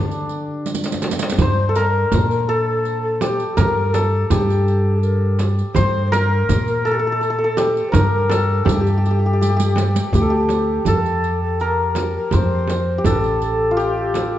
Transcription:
Already playing: D3 D4 G4 A4
0.11 riq, tombak ka
0.29 riq, tombak ka
0.66 riq, tombak tek
0.74 riq, tombak ka
0.84 riq, tombak tek
0.92 riq, tombak ka
1.02 riq, tombak tek, frame drum
1.11 riq, tombak ka
1.19 riq, tombak tek
1.30 riq, tombak ka
1.38 G2 C5, riq, frame drum, tombak dum
1.69 A4
1.75 A#4, riq, tombak tek
2.12 A#2, riq, frame drum, tombak dum
2.29 A#4, riq
2.39 A#4
2.47 A4, riq
2.85 riq
3.02 A4
3.15 A4
3.21 G4, riq, tombak tek, frame drum
3.40 riq
3.57 G2 A#4, riq, frame drum, tombak dum
3.93 A4, riq, tombak tek, frame drum
4.28 G2 G4, riq, frame drum, tombak dum
4.50 riq
4.68 riq
5.03 A#4, riq
5.39 riq, tombak tek, frame drum
5.59 riq
5.74 G2 C5, riq, frame drum, tombak dum
6.06 C5
6.12 A#4, riq, tombak tek, frame drum
6.49 A#2, riq, frame drum, tombak dum
6.68 A#4, riq
6.85 A4, riq
6.91 G4 A4
6.99 A4
7.07 A4
7.12 A4
7.21 A4, riq
7.30 A4
7.39 A4
7.44 A4
7.57 G4, riq, tombak tek, frame drum
7.77 riq
7.88 A#4 C5
7.94 G2 A#4, riq, frame drum, tombak dum
8.29 A4, riq, tombak tek, frame drum
8.65 G2 G4, frame drum, tombak dum
8.69 riq
8.74 G4
8.81 G4
8.85 riq, tombak ka
8.89 G4
8.98 G4
9.06 G4, riq
9.11 G4
9.19 G4
9.26 G4
9.33 G4
9.41 G4, riq
9.50 G4
9.57 G4, riq
9.76 riq, tombak tek, frame drum
9.95 riq, tombak ka
10.12 D2 G4, riq, tombak dum, frame drum
10.21 A4
10.29 G4
10.49 riq, tombak tek, frame drum
10.85 F2 A4, riq, frame drum, tombak dum
10.95 A#4
11.02 A4, riq
11.06 tombak ka
11.24 riq
11.43 A4
11.60 A#4, riq
11.95 riq, tombak tek, frame drum
12.16 A#4
12.31 F2 C5, riq, frame drum, tombak dum
12.68 riq, tombak tek, frame drum
12.98 G4
13.04 A1 A4, riq, frame drum, tombak dum
13.24 riq, tombak ka
13.42 riq
13.71 F4
13.77 G4, riq
14.14 riq, tombak tek, frame drum

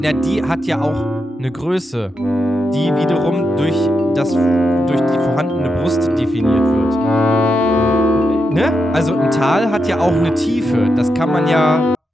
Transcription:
0.05 D2 C4
0.66 A2 D4
0.96 F4
2.16 G2 G3 B3
2.78 D3 D4
3.08 F4
3.38 G2 F4
3.69 E4
3.99 D4
4.29 F2 F3 C4
4.90 C3 D4
5.20 F4
5.50 F2 F4
5.81 E4
6.11 D4
6.40 D2 A3 C4
7.01 A2 D4
7.32 F4
7.61 D2 F4
7.91 E4
8.22 D4
8.51 F2 A3 C4
9.12 C3 D4
9.42 F4
9.72 F2 F4
10.02 E4
10.32 D4
10.62 G2 B3
11.23 D3 D4
11.53 F4
11.83 G2 F4

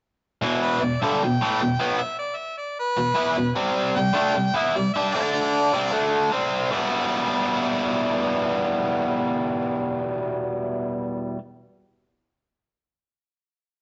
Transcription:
0.42 E2 B2 E3
0.62 B4
0.81 E2 B2 D5
1.02 G2 D3 G3 E5
1.20 E2 G5
1.24 B2
1.41 A2 E3 A3
1.61 E2 B2
1.80 B2 F#3 B3
1.98 E5, muted overdriven electric guitar stroke
2.19 D5
2.37 E5
2.58 D5
2.79 B4
2.97 E2 B2
3.15 E3 B3 E4
3.36 E2 B2
3.55 C3 G3 C4
3.96 C3 G3 G5
4.13 D3 A3 D4
4.35 C3 G3
4.54 E3 B3 E4 E5
4.75 C3 G3 D5
4.94 G3 D4 G4 E5
5.12 D3 A3 D5
5.16 D4
5.32 D5
5.73 C3 G3 C4
5.91 D3 A3 D4
6.31 C3 G3 C4
6.70 E2 B2 E3 G3 B3 E4

